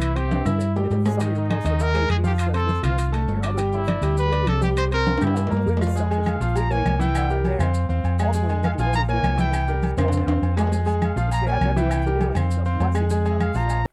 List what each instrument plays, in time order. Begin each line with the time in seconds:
Already playing: fingered electric bass C2, grand piano E3 E4 E5
0.01 trumpet E4, high conga, high timbale, claves, maracas
0.15 grand piano C4 C5 C6, trumpet G4, high conga, high timbale, maracas
0.31 high conga, high timbale, maracas
0.45 fingered electric bass G2, grand piano E4 E5 E6, trumpet E4, high conga, low conga, high timbale, claves, maracas
0.61 high conga, maracas
0.76 grand piano G3 G4 G5, high conga, low timbale, maracas
0.90 fingered electric bass G#2, high conga, low timbale, maracas
1.06 grand piano G#3 G#4 G#5, high conga, low timbale, claves, maracas
1.20 grand piano D#3 D#4 D#5, high conga, high timbale, maracas
1.35 trumpet D#4, high conga, maracas
1.49 grand piano G#3 G#4 G#5, high conga, high timbale, claves, maracas
1.64 fingered electric bass D#2, grand piano D#3 D#4 D#5, high conga, high timbale, maracas
1.80 trumpet A#4, high conga, maracas
1.94 grand piano G#3 G#4 G#5, high conga, high timbale, maracas
2.09 fingered electric bass F2, trumpet G#4, high conga, high timbale, claves, maracas
2.23 grand piano F3 F4 F5, trumpet G4, high conga, maracas
2.38 trumpet F4, high conga, high timbale, claves, maracas
2.54 grand piano C4 C5 C6, trumpet A4, high conga, high timbale, maracas
2.69 high conga, maracas
2.83 fingered electric bass C2, grand piano F4 F5 F6, trumpet F4, high conga, low conga, high timbale, claves, maracas
2.98 high conga, high timbale, maracas
3.12 grand piano A3 A4 A5, high conga, high timbale, maracas
3.27 fingered electric bass G1, high conga, low timbale, maracas
3.43 grand piano D4 D5 D6, high conga, high timbale, claves, maracas
3.57 grand piano G3 G4 G5, high conga, high timbale, maracas
3.72 trumpet E4, high conga, maracas
3.87 grand piano D4 D5 D6, high conga, high timbale, claves, maracas
4.01 fingered electric bass D2, grand piano G3 G4 G5, high conga, high timbale, maracas
4.17 trumpet B4, high conga, maracas
4.32 grand piano D4 D5 D6, high conga, high timbale, maracas
4.47 fingered electric bass C2, trumpet A4, high conga, high timbale, claves, maracas
4.61 grand piano G3 G4 G5, trumpet G4, high conga, maracas
4.77 trumpet C5, high conga, high timbale, claves, maracas
4.91 grand piano C4 C5 C6, trumpet A#4, high conga, high timbale, maracas
5.07 high conga, high timbale, maracas
5.18 fingered electric bass G2, grand piano G4 G5 G6, high timbale, maracas
5.22 trumpet E4, high conga, low conga, claves
5.27 high timbale
5.36 high conga, high timbale, maracas
5.47 grand piano A#3 A#4, low timbale
5.51 fingered electric bass G2, grand piano A#5, high conga, maracas
5.57 low timbale
5.66 fingered electric bass F2, high conga, maracas
5.77 grand piano F4, low timbale
5.81 grand piano F5 F6, high conga, claves, maracas
5.87 low timbale
5.96 grand piano G#3 G#4 G#5, high conga, maracas
6.10 grand piano G#3 G#4 G#5, high conga, low agogo, maracas
6.26 trumpet F5, high conga, low agogo, claves, maracas
6.40 fingered electric bass A#1, grand piano F3 F4 F5, high conga, maracas
6.56 trumpet A#5, high conga, low agogo, maracas
6.70 grand piano A#3 A#4 C#5, trumpet G#5, high conga, maracas
6.85 fingered electric bass C2, high conga, low timbale, low agogo, claves, maracas
6.99 grand piano E3 E4 E5, trumpet G5, high conga, maracas
7.15 high conga, low agogo, claves, maracas
7.30 grand piano G3 G4 A#4, high conga, maracas
7.45 high conga, low agogo, maracas
7.59 fingered electric bass F2, grand piano C4 C5 F5, high conga, low conga, low agogo, claves, maracas
7.74 high conga, maracas
7.89 fingered electric bass E2, grand piano C4 C5 F5, high conga, maracas
8.04 fingered electric bass F2, high conga, low agogo, maracas
8.19 grand piano G#3 G#4 G#5, high conga, low agogo, claves, maracas
8.33 grand piano G#3 G#4 G#5, high conga, maracas
8.49 grand piano G#3 G#4 G#5, high conga, low agogo, maracas
8.63 trumpet F5, high conga, low agogo, claves, maracas
8.78 fingered electric bass A#1, grand piano F3 F4 F5, trumpet G#5, high conga, maracas
8.93 trumpet A#5, high conga, low agogo, maracas
9.08 grand piano A#3 A#4 C#5, trumpet G#5, high conga, maracas
9.23 fingered electric bass C2, high conga, low timbale, low agogo, claves, maracas
9.37 grand piano E3 E4 E5, trumpet G5, high conga, maracas
9.53 high conga, low agogo, claves, maracas
9.68 grand piano G3 G4 A#4, high conga, maracas
9.83 high conga, low agogo, maracas
9.97 fingered electric bass F2, grand piano C4 C5 F5, high conga, low conga, high timbale, low agogo, claves, maracas
10.08 high timbale
10.12 high conga, low conga, maracas
10.17 high timbale
10.27 fingered electric bass E2, grand piano C4 C5 F5, high conga, high timbale, maracas
10.42 fingered electric bass F2, high conga, low agogo, maracas
10.57 grand piano G#3 G#4 G#5, high conga, low timbale, low agogo, claves, maracas
10.67 low timbale
10.72 grand piano G#3 G#4 G#5, high conga, maracas
10.86 grand piano G#3 G#4 G#5, high conga, low agogo, maracas
11.02 trumpet F5, high conga, low agogo, claves, maracas
11.16 fingered electric bass A#1, grand piano F3 F4 F5, high conga, maracas
11.32 trumpet A#5, high conga, low agogo, maracas
11.46 grand piano A#3 A#4 C#5, trumpet G#5, high conga, maracas
11.61 fingered electric bass C2, high conga, low agogo, claves, maracas
11.76 grand piano E3 E4 E5, trumpet G5, high conga, maracas
11.91 low agogo, claves, maracas
12.06 grand piano G3 G4 A#4, high conga, maracas
12.21 high conga, low agogo, maracas
12.35 fingered electric bass F2, grand piano C4 C5 F5, high conga, low conga, low agogo, claves, maracas
12.51 high conga, maracas
12.65 grand piano C4 C5 F5, high conga, maracas
12.80 fingered electric bass F2, high conga, low timbale, low agogo, maracas
12.94 grand piano G#3 G#4 G#5, high conga, low agogo, claves, maracas
13.10 grand piano G#3 G#4 G#5, high conga, maracas
13.25 grand piano G#3 G#4 G#5, high conga, low agogo, maracas
13.40 trumpet F5, high conga, low agogo, claves, maracas
13.54 fingered electric bass A#1, grand piano F3 F4 F5, trumpet A#5, high conga, maracas
13.69 high conga, low agogo, maracas